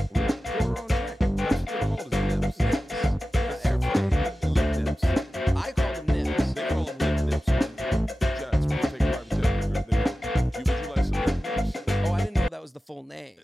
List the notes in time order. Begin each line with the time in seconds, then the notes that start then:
0.15 A1 A4 B4 F5, kick, closed hi-hat, shaker
0.28 muted overdriven electric guitar stroke, snare, shaker
0.45 B1 A4 B4 F5, closed hi-hat, shaker
0.59 B1, muted overdriven electric guitar stroke, kick, closed hi-hat, shaker
0.76 muted overdriven electric guitar stroke, closed hi-hat, shaker
0.89 A4 B4 F5, kick, closed hi-hat, shaker
1.07 closed hi-hat, shaker
1.21 G1, muted overdriven electric guitar stroke, kick, closed hi-hat
1.37 A4 B4 G5, closed hi-hat, shaker
1.50 F1, muted overdriven electric guitar stroke, snare, shaker
1.67 A4 B4 F5, closed hi-hat, shaker
1.81 G#1, muted overdriven electric guitar stroke, open hi-hat, shaker
1.98 muted overdriven electric guitar stroke, closed hi-hat, shaker
2.12 G1 A4 B4 F5, closed hi-hat, shaker
2.29 closed hi-hat, shaker
2.42 muted overdriven electric guitar stroke, closed hi-hat, shaker
2.60 A1 A4 B4 F5, kick, closed hi-hat, shaker
2.72 muted overdriven electric guitar stroke, snare, shaker
2.89 G1 A4 B4 F5, closed hi-hat, shaker
3.03 G1, muted overdriven electric guitar stroke, kick, closed hi-hat, shaker
3.20 muted overdriven electric guitar stroke, closed hi-hat, shaker
3.33 A4 B4 F5, kick, closed hi-hat, shaker
3.51 closed hi-hat, shaker
3.64 B1, muted overdriven electric guitar stroke, kick, closed hi-hat, shaker
3.81 A4 B4 G5, closed hi-hat, shaker
3.95 G2, muted overdriven electric guitar stroke, snare, shaker
4.11 D2 A4 B4 F5, kick, closed hi-hat, shaker
4.25 muted overdriven electric guitar stroke, open hi-hat, shaker
4.42 D#2, muted overdriven electric guitar stroke, closed hi-hat, shaker
4.55 D2 F#4 C5 E5, kick, closed hi-hat, shaker
4.73 closed hi-hat, shaker
4.86 muted overdriven electric guitar stroke, closed hi-hat, shaker
5.02 F2 F#4 C5 E5, kick, closed hi-hat, shaker
5.16 muted overdriven electric guitar stroke, snare, shaker
5.33 F#2 F#4 C5 E5, closed hi-hat, shaker
5.47 F#2, muted overdriven electric guitar stroke, kick, closed hi-hat, shaker
5.64 muted overdriven electric guitar stroke, closed hi-hat, shaker
5.77 F#4 C5 E5, kick, closed hi-hat, shaker
5.95 closed hi-hat, shaker
6.08 D2, muted overdriven electric guitar stroke, kick, closed hi-hat
6.24 F#4 C5 F#5, closed hi-hat, shaker
6.38 C2, muted overdriven electric guitar stroke, snare, shaker
6.56 F#4 C5 E5, closed hi-hat, shaker
6.69 D#2, muted overdriven electric guitar stroke, open hi-hat, shaker
6.86 muted overdriven electric guitar stroke, snare, closed hi-hat, shaker
7.00 D2 F#4 C5 E5, closed hi-hat, shaker
7.18 closed hi-hat, shaker
7.31 muted overdriven electric guitar stroke, closed hi-hat, shaker
7.47 C2 F#4 C5 E5, kick, closed hi-hat, shaker
7.61 muted overdriven electric guitar stroke, snare, shaker
7.78 A1 F#4 C5 E5, closed hi-hat, shaker
7.92 A1, muted overdriven electric guitar stroke, kick, closed hi-hat, shaker
8.08 muted overdriven electric guitar stroke, closed hi-hat, shaker
8.21 F#4 C5 E5, kick, closed hi-hat, shaker
8.39 closed hi-hat, shaker
8.53 D2, muted overdriven electric guitar stroke, kick, closed hi-hat
8.68 F#4 C5 F#5, closed hi-hat, shaker
8.82 D2, muted overdriven electric guitar stroke, snare, shaker
9.00 D2 F#4 C5 E5, kick, closed hi-hat, shaker
9.13 muted overdriven electric guitar stroke, open hi-hat, shaker
9.31 G#1, muted overdriven electric guitar stroke, snare, closed hi-hat, shaker
9.43 G1 A4 B4 F5, kick, closed hi-hat, shaker
9.62 closed hi-hat, shaker
9.75 muted overdriven electric guitar stroke, closed hi-hat, shaker
9.91 A1 A4 B4 F5, kick, closed hi-hat, shaker
10.05 muted overdriven electric guitar stroke, snare, shaker
10.22 B1 A4 B4 F5, closed hi-hat, shaker
10.35 B1, muted overdriven electric guitar stroke, kick, closed hi-hat, shaker
10.52 muted overdriven electric guitar stroke, closed hi-hat, shaker
10.65 A4 B4 F5, kick, closed hi-hat, shaker
10.83 closed hi-hat, shaker
10.96 G1, muted overdriven electric guitar stroke, kick, closed hi-hat
11.13 A4 B4 G5, closed hi-hat, shaker
11.26 F1, muted overdriven electric guitar stroke, snare, shaker
11.44 A4 B4 F5, closed hi-hat, shaker
11.56 G#1, muted overdriven electric guitar stroke, open hi-hat, shaker
11.75 muted overdriven electric guitar stroke, snare, closed hi-hat, shaker
11.87 G1 A4 B4 F5, closed hi-hat, shaker
12.05 closed hi-hat, shaker
12.19 muted overdriven electric guitar stroke, closed hi-hat, shaker
12.35 F1 A4 B4 F5, kick, closed hi-hat, shaker